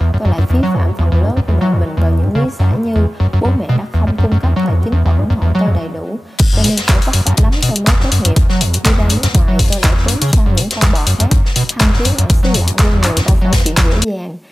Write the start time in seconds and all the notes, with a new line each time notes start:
0.00 E2
0.14 F#2
0.25 F#2
0.38 F#2
0.49 E2
0.63 F#3
0.74 E2
0.87 G#2
0.99 E2
1.12 E2
1.23 G#2
1.36 F#2
1.48 E2
1.61 F#3
1.72 E2
1.97 E2
2.22 G#2
2.35 C#3
2.59 F#2
2.71 C#3
2.95 E2
3.20 F#2
3.33 F#2
3.45 F#2
3.69 B2
3.94 E2
4.07 F#2
4.18 F#2
4.32 F#2
4.43 E2
4.56 F#3
4.67 E2
4.81 G#2
4.92 E2
5.05 E2
5.17 G#2
5.30 F#2
5.41 E2
5.55 F#3
5.66 E2
6.39 kick, closed hi-hat, crash
6.53 F#2
6.64 C#3, closed hi-hat, open hi-hat
6.77 snare, closed hi-hat
6.89 E2, kick, snare, clap, closed hi-hat
7.02 open hi-hat
7.13 F#2, closed hi-hat, open hi-hat
7.27 F#2, closed hi-hat
7.37 F#2, kick, closed hi-hat
7.51 snare
7.62 B2, closed hi-hat, open hi-hat
7.76 closed hi-hat
7.87 E2, kick, snare, clap, closed hi-hat
8.00 F#2, snare
8.12 F#2, closed hi-hat, open hi-hat
8.25 F#2, closed hi-hat
8.36 E2, kick, closed hi-hat
8.49 F#3, snare
8.61 E2, closed hi-hat, open hi-hat
8.73 G#2, closed hi-hat
8.85 E2, kick, snare, clap, closed hi-hat
8.99 E2
9.09 G#2, closed hi-hat, open hi-hat
9.23 F#2, snare, closed hi-hat
9.35 E2, kick, closed hi-hat
9.48 F#3
9.59 E2, kick, open hi-hat
9.72 closed hi-hat
9.84 E2, kick, snare, clap, closed hi-hat
9.97 snare
10.08 G#2, closed hi-hat, open hi-hat
10.21 C#3, closed hi-hat
10.33 kick, closed hi-hat
10.46 F#2
10.57 C#3, closed hi-hat, open hi-hat
10.71 snare, closed hi-hat
10.82 E2, kick, snare, clap, closed hi-hat
10.95 open hi-hat
11.07 F#2, closed hi-hat, open hi-hat
11.20 F#2, closed hi-hat
11.31 F#2, kick, closed hi-hat
11.45 snare
11.56 B2, closed hi-hat, open hi-hat
11.69 closed hi-hat
11.79 E2, kick, snare, clap, closed hi-hat
11.93 F#2, snare
12.05 F#2, closed hi-hat, open hi-hat
12.18 F#2, closed hi-hat
12.30 E2, kick, closed hi-hat
12.43 F#3, snare
12.54 E2, closed hi-hat, open hi-hat
12.68 G#2, closed hi-hat
12.79 E2, kick, snare, clap, closed hi-hat
12.92 E2
13.03 G#2, clap, closed hi-hat, open hi-hat
13.17 F#2, snare, closed hi-hat
13.28 E2, kick, closed hi-hat
13.41 F#3
13.53 E2, kick, snare, closed hi-hat, open hi-hat
13.66 closed hi-hat
13.77 E2, kick, snare, clap, closed hi-hat
13.90 snare
14.02 G#2